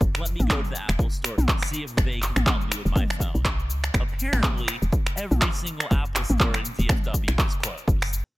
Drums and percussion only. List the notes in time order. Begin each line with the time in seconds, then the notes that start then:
0.01 kick, cabasa
0.15 finger snap, cabasa
0.26 cabasa
0.40 mid tom, cabasa
0.50 finger snap, kick, clap, mid tom, cabasa
0.65 cabasa
0.75 cabasa
0.89 finger snap, cabasa
0.99 kick, cabasa
1.14 cabasa
1.24 finger snap, cabasa
1.38 mid tom, cabasa
1.48 kick, clap, cabasa
1.62 finger snap, cabasa
1.74 cabasa
1.87 cabasa
1.97 finger snap, kick, cabasa
2.12 cabasa
2.22 clap, cabasa
2.36 finger snap, mid tom, cabasa
2.46 kick, clap, mid tom, cabasa
2.61 cabasa
2.72 finger snap, cabasa
2.86 cabasa
2.96 kick, mid tom, cabasa
3.10 finger snap, cabasa
3.20 kick, cabasa
3.35 cabasa
3.45 finger snap, kick, clap, cabasa
3.59 cabasa
3.70 cabasa
3.84 finger snap, cabasa
3.94 finger snap, kick, cabasa
4.09 cabasa
4.19 cabasa
4.33 finger snap, mid tom, cabasa
4.43 kick, clap, mid tom, cabasa
4.58 cabasa
4.68 finger snap, cabasa
4.82 cabasa
4.92 kick, cabasa
5.06 finger snap, cabasa
5.17 cabasa
5.31 mid tom, cabasa
5.42 finger snap, kick, clap, cabasa
5.56 cabasa
5.67 cabasa
5.80 finger snap, cabasa
5.91 kick, cabasa
6.05 cabasa
6.16 finger snap, clap, cabasa
6.30 mid tom, cabasa
6.40 kick, clap, mid tom, cabasa
6.54 finger snap, cabasa
6.65 cabasa
6.79 cabasa
6.89 finger snap, kick, mid tom, cabasa
7.04 cabasa
7.14 kick, cabasa
7.28 finger snap, cabasa
7.38 kick, clap, cabasa
7.53 cabasa
7.63 finger snap, cabasa
7.78 cabasa
7.88 kick, cabasa
8.02 finger snap, cabasa
8.13 cabasa